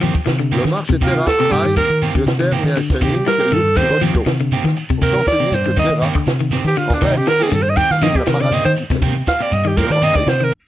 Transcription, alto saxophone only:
1.04 F4
1.27 A4
1.52 G4
1.77 A#4
3.04 G4
3.27 A#4
3.53 A4
3.76 C5
5.03 A#4
5.27 D5
5.54 C5
5.79 D#5
6.67 G4
6.78 F4
6.93 D4
7.06 D#4
7.17 G4
7.28 A#4
7.43 G#4
7.54 A4
7.62 C5
7.69 D#5
7.77 G5
7.91 F5
8.03 D#5
8.16 G4
8.28 A#4
8.41 D5
8.53 D#5
8.65 C5
9.28 F5
9.42 D5
9.53 D#5
9.67 G4
9.77 A#4
9.92 D5
10.03 D#5
10.16 D5
10.29 C5
10.44 A#4

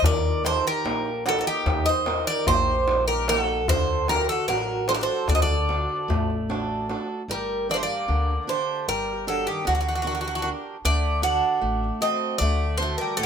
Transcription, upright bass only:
0.02 D#2
0.84 A#1
1.66 D#2
2.48 A#1
3.69 D2
4.48 A1
5.28 D2
6.08 A1
7.28 G1
8.09 D2
8.88 G1
9.67 D2
10.85 D2
11.62 A1
12.41 D2
13.18 A1

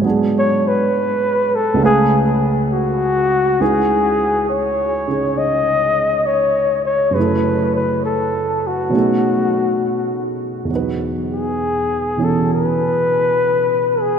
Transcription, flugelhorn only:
0.38 C#5
0.68 B4
1.55 A4
1.85 G#4
2.73 F#4
3.61 G#4
4.49 C#5
5.38 D#5
6.26 C#5
6.85 C#5
7.14 B4
7.76 B4
8.05 A4
8.67 F#4
11.33 G#4
12.23 A4
12.54 B4
14.01 G#4

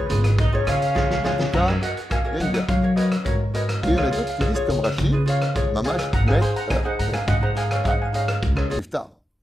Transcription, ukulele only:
0.09 F4 G#4 B4
0.53 F4 G#4 C#5
0.67 F4 G#4 C#5
0.95 F4 G#4 C#5
1.24 F4 G#4 C#5
1.68 F#4 A#4 C#5
1.81 F#4 A#4 D#5
2.10 F#4 A#4 C#5
2.25 F#4 A#4 C#5
2.82 F#4 A#4 C#5
2.97 F#4 A#4 C#5
3.25 F#4 A#4 C#5
3.54 F#4 A#4 C#5
3.97 F4 G#4 C#5
4.11 F4 G#4 C#5
4.39 F4 G#4 C#5
4.54 F4 G#4 C#5
5.12 F4 G#4 B4
5.26 F4 G#4 C#5
5.55 F4 G#4 C#5
5.84 F4 G#4 C#5
6.26 D#4 G#4 C5
6.40 D#4 G#4 C5
6.70 D#4 G#4 C5
6.84 D#4 G#4 C5
7.41 D#4 G#4 C5
7.55 D#4 G#4 A#4
7.84 D#4 G#4 C5
8.13 D#4 G#4 D#5
8.56 F4 G#4 C#5
8.70 F4 G#4 C#5

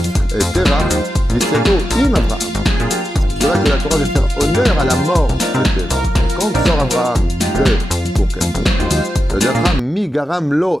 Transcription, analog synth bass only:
Already playing: F2
0.15 F1
0.40 F2
0.55 F1
0.80 D#2
0.90 D#2
1.15 A#1
1.29 A#1
1.54 A#2
1.91 A#1
2.16 A#1
2.55 G#1
2.80 A#2
3.16 G1
3.55 G2
3.91 G1
4.16 G2
4.41 G1
4.55 G2
4.80 F1
4.90 F2
5.15 C2
5.29 C2
5.54 C3
5.90 C2
6.15 C2
6.54 A#1
6.80 C3
7.15 F2
7.55 F1
7.90 F2
8.15 F1
8.41 F2
8.55 F1
8.80 D#2
8.91 D#2
9.16 A#1
9.30 A#1
9.55 A#2

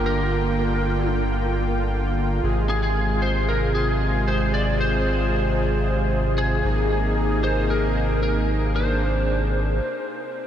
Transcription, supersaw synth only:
Already playing: D3 A#3 F4 G5
2.43 C3 G#3 G#4
6.64 A#3 D#4 G#4
8.75 D4

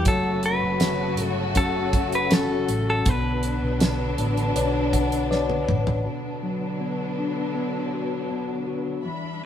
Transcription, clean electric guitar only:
0.08 A4
0.46 B4
1.25 A4
1.57 A4
2.15 B4
2.33 A4
2.90 A4
3.09 B4

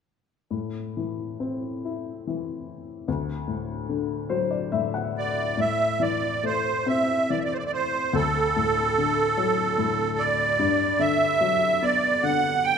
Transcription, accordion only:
5.18 D5
5.60 E5
6.02 D5
6.45 C5
6.87 E5
7.30 D5
7.40 E5
7.45 D5
7.54 C5
7.59 D5
7.65 D5
7.73 C5
8.15 A4
10.18 D5
11.00 E5
11.82 D5
12.23 F#5
12.64 G5

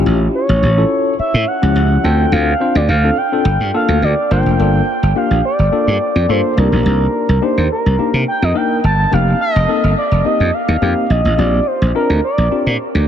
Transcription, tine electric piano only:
Already playing: C#4 E4 F4 G4
0.62 F4 G4
0.77 C#4 E4 F4 A4
1.62 F3 C#4 E4 G4
2.04 C4 D4 F4 A4
2.60 C4 D4 F4 C5
3.04 C4 D4 F4 A4
3.32 C4 D4 F4 A4
3.74 A#3 D4 F4 A4
4.31 A#3 D4 F4 C5
4.59 A#3 D4 F4 A4
5.16 A#3 D4 F4 G4
5.72 A#3 D4 F4 A4
6.29 A#3 D4 F4 A4
6.57 A#3 D4 D#4 F4
6.64 G4
7.42 A#3 D4 D#4 G4
7.99 A#3 D4 D#4 G4
8.54 A#3 D4 D#4 A#4
9.12 A#3 C4 D#4 G4
9.68 A#3 C4 D#4 A4
10.25 A#3 C4 D#4 G4
10.82 A#3 C4 D#4 G4
11.38 C4 D4 F4 G4
11.95 C4 D4 F4 A#4
12.51 C4 D4 F4 G4

